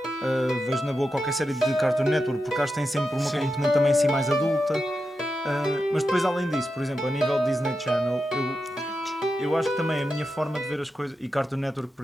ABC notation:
X:1
M:4/4
L:1/8
Q:1/4=134
K:Em
V:1 name="Cuban tres"
E2 B e2 A2 ^D- | ^D F2 B2 ^d2 A | D2 A d2 F2 E- | E G2 c2 e2 A |
^D2 A ^d2 F2 E- | E G2 B2 e2 B |]